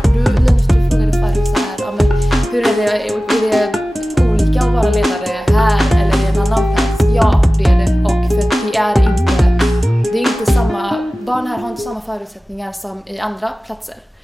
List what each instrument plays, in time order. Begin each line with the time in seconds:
0.04 808-style bass F1, nylon-string guitar A#4, kick, closed hi-hat
0.26 808-style bass C2, kick, cross-stick, closed hi-hat
0.37 808-style bass D#1, kick
0.48 808-style bass F1, kick, closed hi-hat
0.59 closed hi-hat
0.69 808-style bass F1, nylon-string guitar F4, kick, closed hi-hat
0.91 808-style bass F1, nylon-string guitar D#4, closed hi-hat
1.13 nylon-string guitar F4, closed hi-hat
1.35 nylon-string guitar G#4, closed hi-hat
1.46 closed hi-hat
1.56 snare, clap, closed hi-hat
1.78 nylon-string guitar C5, closed hi-hat
2.00 808-style bass F1, nylon-string guitar G#4, kick, closed hi-hat
2.11 cross-stick
2.22 closed hi-hat
2.32 snare, clap
2.43 nylon-string guitar F4, closed hi-hat
2.64 nylon-string guitar G#4, snare, clap, open hi-hat
2.87 nylon-string guitar A#4, closed hi-hat
3.09 nylon-string guitar G#4, closed hi-hat
3.30 snare, clap, closed hi-hat
3.52 nylon-string guitar G4, snare, closed hi-hat
3.74 nylon-string guitar F4, cross-stick, closed hi-hat
3.95 nylon-string guitar D#4, closed hi-hat
4.03 closed hi-hat
4.10 closed hi-hat
4.17 808-style bass G#1, nylon-string guitar F4, kick, closed hi-hat
4.39 808-style bass G#1, nylon-string guitar D#4, closed hi-hat
4.61 nylon-string guitar F4, closed hi-hat
4.82 808-style bass C2, nylon-string guitar G#4, closed hi-hat
4.93 808-style bass G#1, closed hi-hat
5.04 snare, clap, closed hi-hat
5.26 nylon-string guitar C5, closed hi-hat
5.48 808-style bass G#1, nylon-string guitar G#4, kick, closed hi-hat
5.59 cross-stick
5.70 closed hi-hat
5.80 snare, clap
5.91 808-style bass G#1, nylon-string guitar F4, kick, closed hi-hat
6.12 nylon-string guitar G4, snare, clap, open hi-hat
6.35 nylon-string guitar G#4, closed hi-hat
6.46 closed hi-hat
6.56 nylon-string guitar G4, closed hi-hat
6.77 snare, clap, closed hi-hat
7.00 808-style bass G#1, nylon-string guitar G#4, kick, closed hi-hat
7.22 808-style bass D#2, kick, cross-stick, closed hi-hat
7.32 808-style bass G1, kick
7.43 808-style bass G#1, kick, closed hi-hat
7.54 closed hi-hat
7.65 808-style bass A#1, nylon-string guitar F4, kick, closed hi-hat
7.86 808-style bass A#1, nylon-string guitar D#4, closed hi-hat
8.08 nylon-string guitar F4, closed hi-hat
8.30 nylon-string guitar G#4, closed hi-hat
8.41 closed hi-hat
8.51 snare, clap, closed hi-hat
8.74 nylon-string guitar A#4, closed hi-hat
8.95 808-style bass A#1, nylon-string guitar G4, kick, closed hi-hat
9.06 cross-stick
9.17 808-style bass F2, closed hi-hat
9.28 808-style bass A#1, snare, clap
9.39 808-style bass A#1, nylon-string guitar F4, kick, closed hi-hat
9.60 nylon-string guitar G#4, snare, clap, open hi-hat
9.83 808-style bass A#2, nylon-string guitar A#4, closed hi-hat
10.04 nylon-string guitar G#4, closed hi-hat
10.25 snare, clap, closed hi-hat
10.48 808-style bass A#1, nylon-string guitar G4, kick, snare, closed hi-hat
10.69 nylon-string guitar F4
10.91 nylon-string guitar D#4
11.13 nylon-string guitar F4
11.34 nylon-string guitar D#4
11.57 nylon-string guitar F4
11.78 nylon-string guitar G#4